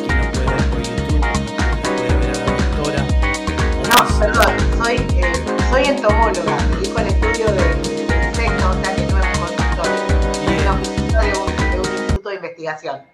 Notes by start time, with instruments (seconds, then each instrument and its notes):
Already playing: string section D#4 D#5
0.09 slap bass F#2, reed electric piano F#3 G#3 C#4 A#4 F5, clean electric guitar F4 F#4 G#4 A#4, kick, closed hi-hat, shaker
0.22 closed hi-hat, low conga, shaker
0.34 kick, snare, open hi-hat, shaker
0.46 slap bass F#1, reed electric piano F#3 G#3 C#4 A#4 F5, clean electric guitar F4 F#4 G#4 A#4, closed hi-hat, high woodblock, shaker
0.59 slap bass C#2, kick, snare, closed hi-hat, shaker
0.72 slap bass C#2, muted clean electric guitar stroke, closed hi-hat
0.84 muted clean electric guitar stroke, open hi-hat, shaker
0.97 slap bass C#2, closed hi-hat, shaker
1.09 kick, closed hi-hat, shaker
1.22 clean electric guitar F4 F#4 G#4 A#4, closed hi-hat, shaker
1.34 slap bass C#2, open hi-hat, high woodblock, shaker
1.47 muted clean electric guitar stroke, closed hi-hat, shaker
1.59 clean electric guitar F4 F#4 G#4 A#4, kick, snare, closed hi-hat, shaker
1.72 closed hi-hat, low conga, high woodblock
1.84 reed electric piano G3 C#4 D#4 F#4 B4, clean electric guitar D#4 G4 B4 C#5, open hi-hat, high conga, shaker
1.98 closed hi-hat, shaker
2.09 slap bass D#2, reed electric piano G3 C#4 D#4 B4 F#5, kick, closed hi-hat, shaker
2.22 closed hi-hat, low conga, shaker
2.34 open hi-hat, shaker
2.47 slap bass B1, reed electric piano G3 C#4 D#4 B4 F#5, clean electric guitar D#4 G4 B4 C#5, closed hi-hat, high woodblock, shaker
2.59 slap bass C#2, kick, snare, closed hi-hat, shaker
2.72 slap bass C#2, muted clean electric guitar stroke, closed hi-hat
2.84 muted clean electric guitar stroke, open hi-hat, shaker
2.97 slap bass C#2, closed hi-hat, shaker
3.09 kick, closed hi-hat, shaker
3.22 slap bass G2, clean electric guitar D#4 G4 B4 C#5, closed hi-hat, high bongo, shaker
3.34 open hi-hat, shaker
3.47 slap bass D#2, muted clean electric guitar stroke, closed hi-hat, high bongo, high woodblock, shaker
3.59 reed electric piano G#3 C4 D#4 F#4 A#4, clean electric guitar D#4 G4 B4 C#5, kick, snare, closed hi-hat, shaker
3.72 closed hi-hat
3.84 clean electric guitar F#4 G#4 A#4 C5, open hi-hat, high bongo, high conga, low conga, shaker
3.98 closed hi-hat, shaker
4.09 slap bass G#1, reed electric piano G#3 C4 D#4 F#4 A#4, kick, closed hi-hat, shaker
4.22 closed hi-hat, high bongo, low conga, shaker
4.34 kick, snare, open hi-hat, shaker
4.47 slap bass G#2, reed electric piano G#3 C4 D#4 F#4 A#4, clean electric guitar F#4 G#4 A#4 C5, closed hi-hat, high woodblock, shaker
4.59 slap bass F#1, kick, snare, closed hi-hat, shaker
4.72 slap bass F#1, muted clean electric guitar stroke, closed hi-hat, high bongo
4.84 muted clean electric guitar stroke, open hi-hat, shaker
4.97 slap bass F#1, closed hi-hat, shaker
5.09 kick, closed hi-hat, shaker
5.22 clean electric guitar F#4 G#4 A#4 C5, closed hi-hat, shaker
5.34 slap bass D#2, open hi-hat, high woodblock, shaker
5.46 reed electric piano G#3 C4 D#4 F#4 C5, muted clean electric guitar stroke, closed hi-hat, shaker
5.58 clean electric guitar F#4 G#4 A#4 C5, kick, snare, closed hi-hat, shaker
5.72 closed hi-hat, low conga, high woodblock
5.84 muted clean electric guitar stroke, open hi-hat, high conga, shaker
5.97 closed hi-hat, shaker
6.09 slap bass C#2, reed electric piano G#3 C#4 D#4 F4 A#4, clean electric guitar D#4 F4 A#4 C#5, string section D#4 D#5, kick, closed hi-hat, shaker
6.22 closed hi-hat, low conga, shaker
6.34 open hi-hat, ride, shaker
6.46 slap bass C#3, reed electric piano G#3 C#4 D#4 F4 A#4, clean electric guitar D#4 F4 A#4 C#5, closed hi-hat, high woodblock, shaker
6.59 slap bass A#1, kick, snare, closed hi-hat, shaker
6.72 slap bass A#1, muted clean electric guitar stroke, closed hi-hat
6.84 muted clean electric guitar stroke, open hi-hat, ride, shaker
6.97 slap bass A#1, closed hi-hat, shaker
7.09 kick, closed hi-hat, shaker
7.22 slap bass F2, clean electric guitar D#4 F4 A#4 C#5, closed hi-hat, high bongo, shaker
7.34 open hi-hat, ride, shaker
7.47 slap bass C#2, muted clean electric guitar stroke, closed hi-hat, high bongo, high woodblock, shaker
7.59 reed electric piano G#3 C#4 D#4 F4 A#4, clean electric guitar D#4 F4 A#4 C#5, kick, snare, closed hi-hat, shaker
7.72 closed hi-hat
7.83 muted clean electric guitar stroke, open hi-hat, ride, high bongo, high conga, low conga, shaker
7.97 closed hi-hat, shaker
8.09 slap bass F#2, reed electric piano F#3 G#3 C#4 A#4 F5, clean electric guitar F4 F#4 G#4 A#4, kick, closed hi-hat, shaker
8.22 closed hi-hat, low conga, shaker
8.34 kick, snare, open hi-hat, ride, shaker
8.46 slap bass F#1, reed electric piano F#3 G#3 C#4 A#4 F5, clean electric guitar F4 F#4 G#4 A#4, closed hi-hat, high woodblock, shaker
8.59 slap bass C#2, kick, snare, closed hi-hat, shaker
8.72 slap bass C#2, muted clean electric guitar stroke, closed hi-hat
8.84 muted clean electric guitar stroke, open hi-hat, ride, shaker
8.97 slap bass C#2, closed hi-hat, shaker
9.09 kick, closed hi-hat, shaker
9.22 clean electric guitar F4 F#4 G#4 C#5, closed hi-hat, shaker
9.34 slap bass C#2, open hi-hat, ride, high woodblock, shaker
9.47 muted clean electric guitar stroke, closed hi-hat, shaker
9.59 clean electric guitar F4 F#4 G#4 A#4, kick, snare, closed hi-hat, shaker
9.72 closed hi-hat, low conga, high woodblock
9.84 reed electric piano G3 C#4 D#4 F#4 B4, clean electric guitar C#4 D#4 G4 B4, open hi-hat, ride, high conga, shaker
9.97 closed hi-hat, shaker
10.09 slap bass D#2, reed electric piano G3 C#4 D#4 B4 F#5, kick, closed hi-hat, shaker
10.22 closed hi-hat, low conga, shaker
10.34 open hi-hat, ride, shaker
10.46 slap bass B1, reed electric piano G3 C#4 D#4 B4 F#5, clean electric guitar C#4 D#4 G4 B4, closed hi-hat, high woodblock, shaker
10.59 slap bass C#2, kick, snare, closed hi-hat, shaker
10.72 slap bass C#2, muted clean electric guitar stroke, closed hi-hat
10.84 muted clean electric guitar stroke, open hi-hat, ride, shaker
10.97 slap bass C#2, closed hi-hat, shaker
11.09 kick, closed hi-hat, shaker
11.22 slap bass G2, clean electric guitar C#4 D#4 G4 B4, closed hi-hat, high bongo, shaker
11.34 open hi-hat, ride, shaker
11.47 slap bass D#2, muted clean electric guitar stroke, closed hi-hat, high bongo, high woodblock, shaker
11.59 reed electric piano G#3 C4 D#4 F#4 A#4, clean electric guitar C#4 D#4 G4 B4, kick, snare, closed hi-hat, shaker
11.72 closed hi-hat
11.83 clean electric guitar C4 F#4 G#4 A#4, open hi-hat, ride, high bongo, high conga, low conga, shaker
11.97 closed hi-hat, shaker
12.09 slap bass G#1, reed electric piano G#3 C4 D#4 F#4 A#4, kick, closed hi-hat, shaker